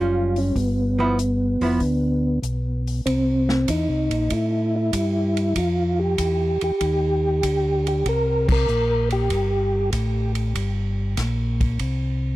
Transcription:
0.00 0.52 F#1 medium
0.00 0.56 G3 medium
0.00 0.56 C#4 medium
0.00 0.40 F4 loud
0.00 0.57 F4 medium
0.36 0.57 C#4 medium
0.36 open hi-hat soft
0.56 1.57 G1 medium
0.56 2.40 B3 medium
0.56 kick soft
0.56 open hi-hat soft
0.99 1.16 F3 medium
0.99 1.17 B3 medium
0.99 1.17 E4 medium
1.19 closed hi-hat medium
1.61 1.79 F1 medium
1.61 1.79 F3 medium
1.61 1.80 B3 medium
1.61 1.80 E4 medium
1.61 open hi-hat soft
1.80 2.39 D2 medium
1.80 kick soft
1.80 open hi-hat soft
2.42 3.01 B1 medium
2.42 closed hi-hat medium
2.87 open hi-hat soft
3.06 3.66 C2 medium
3.06 3.70 C4 medium
3.06 kick soft
3.06 ride medium
3.49 snare medium
3.68 3.89 E2 medium
3.68 4.34 D#4 medium
3.68 kick soft
3.68 hi-hat pedal soft
3.68 ride medium
3.89 4.10 C2 medium
4.10 4.29 A#1 medium
4.10 ride soft
4.30 4.91 A2 medium
4.30 4.75 E4 medium
4.30 kick soft
4.30 ride medium
4.76 5.60 E4 medium
4.93 5.54 G2 medium
4.93 kick soft
4.93 hi-hat pedal medium
4.93 ride medium
5.37 ride soft
5.56 6.16 F2 medium
5.56 6.01 F4 medium
5.56 kick soft
5.56 ride medium
5.99 6.63 G4 medium
6.18 6.58 E2 medium
6.18 kick soft
6.18 hi-hat pedal medium
6.18 ride medium
6.61 6.72 E2 soft
6.61 7.87 G4 loud
6.61 ride soft
6.81 7.42 D#2 medium
6.81 kick soft
6.81 ride medium
7.43 8.04 D2 medium
7.43 kick soft
7.43 hi-hat pedal soft
7.43 ride medium
7.87 8.08 G4 medium
7.87 ride soft
8.06 8.66 C2 medium
8.06 8.47 A#4 loud
8.06 kick soft
8.06 ride medium
8.49 9.09 A#4 loud
8.49 kick medium
8.49 crash medium
8.68 9.29 A#1 medium
8.68 hi-hat pedal soft
9.10 9.90 G4 loud
9.10 ride soft
9.30 9.91 G1 medium
9.30 kick soft
9.30 ride medium
9.93 10.54 A1 medium
9.93 kick soft
9.93 hi-hat pedal medium
9.93 ride medium
10.35 ride soft
10.55 11.16 G1 medium
10.55 kick soft
10.55 ride medium
11.17 11.79 A#1 medium
11.17 kick soft
11.17 snare soft
11.17 hi-hat pedal medium
11.17 ride medium
11.61 kick medium
11.61 ride soft
11.79 12.36 C2 medium
11.79 kick soft
11.79 ride medium

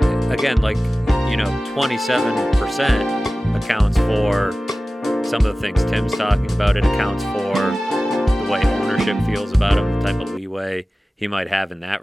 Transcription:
0.00 0.31 A#1 medium
0.00 1.07 A#3 medium
0.00 1.08 D4 medium
0.00 1.08 F4 medium
0.00 0.02 A4 medium
0.00 0.74 A4 medium
0.00 0.03 C5 loud
0.00 0.75 C5 medium
0.00 kick medium
0.00 closed hi-hat medium
0.21 closed hi-hat soft
0.38 cross-stick medium
0.38 closed hi-hat medium
0.57 0.71 C2 medium
0.57 kick medium
0.74 1.03 A#1 medium
0.74 cross-stick soft
0.74 open hi-hat soft
0.93 closed hi-hat medium
1.07 1.55 C2 medium
1.07 1.81 A#3 medium
1.07 1.81 D4 medium
1.07 1.81 F4 medium
1.07 1.82 G4 medium
1.07 1.38 A#4 medium
1.07 1.82 C5 loud
1.07 1.38 A#5 loud
1.07 kick loud
1.07 closed hi-hat medium
1.29 closed hi-hat soft
1.45 1.74 G4 medium
1.45 1.74 G5 medium
1.45 closed hi-hat medium
1.65 closed hi-hat soft
1.81 2.49 A4 loud
1.81 2.49 A5 medium
1.81 cross-stick medium
1.81 closed hi-hat medium
2.15 2.29 A#3 medium
2.15 2.29 D4 medium
2.15 2.30 F4 medium
2.15 2.30 G4 medium
2.15 2.31 C5 medium
2.15 closed hi-hat medium
2.35 2.72 A#3 medium
2.35 2.72 D4 medium
2.35 2.73 F4 medium
2.35 2.73 G4 medium
2.35 2.73 C5 medium
2.35 closed hi-hat soft
2.53 3.57 G4 medium
2.53 3.57 G5 loud
2.53 kick medium
2.53 closed hi-hat medium
2.72 closed hi-hat soft
2.88 3.61 A#3 medium
2.88 3.61 D4 medium
2.88 3.62 F4 medium
2.88 3.62 G4 medium
2.88 3.62 C5 medium
2.88 kick medium
2.88 closed hi-hat medium
3.09 closed hi-hat soft
3.24 muted fingered electric bass stroke soft
3.24 cross-stick medium
3.24 closed hi-hat medium
3.45 3.58 A1 medium
3.61 cross-stick soft
3.61 closed hi-hat medium
3.80 3.94 A1 medium
3.80 kick medium
3.80 closed hi-hat medium
3.95 4.42 A#1 medium
3.95 4.69 A#3 medium
3.95 4.69 D4 medium
3.95 4.69 F4 medium
3.95 4.70 A4 medium
3.95 4.70 C5 loud
3.95 kick loud
3.95 closed hi-hat medium
4.16 closed hi-hat soft
4.32 closed hi-hat medium
4.51 closed hi-hat soft
4.68 cross-stick medium
4.68 closed hi-hat medium
4.87 closed hi-hat soft
5.02 5.53 A#3 medium
5.02 5.53 D4 medium
5.02 5.54 F4 medium
5.02 5.54 A4 medium
5.02 5.54 C5 medium
5.02 closed hi-hat medium
5.24 cross-stick soft
5.24 closed hi-hat soft
5.40 kick medium
5.40 closed hi-hat medium
5.60 muted fingered electric bass stroke soft
5.75 6.06 A#1 medium
5.75 6.48 A#3 medium
5.75 6.48 D4 medium
5.75 6.49 F4 medium
5.75 6.49 A4 medium
5.75 6.50 C5 medium
5.75 kick medium
5.75 closed hi-hat medium
5.96 closed hi-hat soft
6.12 cross-stick medium
6.12 closed hi-hat medium
6.31 6.45 C2 medium
6.31 kick medium
6.31 closed hi-hat soft
6.48 6.84 A#1 medium
6.48 cross-stick soft
6.48 closed hi-hat medium
6.67 kick medium
6.67 closed hi-hat medium
6.82 7.29 C2 medium
6.82 7.55 A#3 medium
6.82 7.56 D4 medium
6.82 7.56 F4 medium
6.82 7.57 G4 medium
6.82 7.12 A#4 loud
6.82 7.57 C5 medium
6.82 7.13 A#5 loud
6.82 kick loud
6.82 closed hi-hat medium
7.19 7.49 G4 medium
7.19 7.49 G5 medium
7.19 closed hi-hat medium
7.38 closed hi-hat soft
7.54 7.74 G3 medium
7.54 7.74 C4 medium
7.54 7.75 F4 medium
7.54 8.23 A4 medium
7.54 7.75 A#4 medium
7.54 8.23 A5 loud
7.54 cross-stick medium
7.54 closed hi-hat medium
7.74 closed hi-hat soft
7.90 8.04 A#3 medium
7.90 8.04 D4 medium
7.90 8.04 F4 medium
7.90 8.05 G4 medium
7.90 8.05 C5 medium
7.90 closed hi-hat medium
8.10 8.47 A#3 medium
8.10 8.47 D4 medium
8.10 8.48 F4 medium
8.10 8.48 G4 medium
8.10 8.48 C5 medium
8.10 cross-stick soft
8.10 closed hi-hat soft
8.27 9.31 G4 medium
8.27 9.31 G5 loud
8.27 kick medium
8.27 closed hi-hat medium
8.46 closed hi-hat soft
8.62 9.36 A#3 medium
8.62 9.36 D4 medium
8.62 9.36 F4 medium
8.62 9.37 G4 medium
8.62 9.37 C5 medium
8.62 kick medium
8.62 closed hi-hat medium
8.83 closed hi-hat soft
8.98 9.18 G3 medium
8.98 9.18 C4 medium
8.98 9.18 F4 medium
8.98 9.19 A#4 medium
8.98 muted fingered electric bass stroke soft
8.98 cross-stick medium
8.98 closed hi-hat medium
9.19 9.32 A1 medium
9.36 cross-stick soft
9.36 closed hi-hat medium
9.54 9.68 A1 medium
9.54 kick medium
9.54 closed hi-hat medium
9.69 10.16 A#1 medium
9.69 10.37 A#3 medium
9.69 10.37 D4 medium
9.69 10.37 F4 medium
9.69 10.37 A4 medium
9.69 10.37 C5 loud
9.69 kick loud
9.69 closed hi-hat medium
10.07 closed hi-hat medium
10.26 closed hi-hat soft

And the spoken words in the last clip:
again like you know 27% accounts for some of the things Tim's talking about it accounts for the way ownership feels about him the type of leeway he might have in that